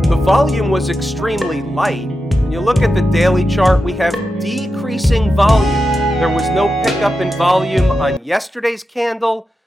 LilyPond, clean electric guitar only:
\new Staff \with { instrumentName = "Clean electric guitar" } { \clef bass \time 6/8 \key cis \minor \tempo 4. = 44 cis16 e16 b16 e16 b16 dis'16 cis16 e16 b16 e16 b16 dis'16 | gis,16 fis16 cis'16 fis16 cis'16 dis'16 gis,16 fis16 cis'16 fis16 cis'16 dis'16 | cis16 b16 dis'16 e16 b16 e16 cis16 b16 dis'16 e16 b16 e16 | }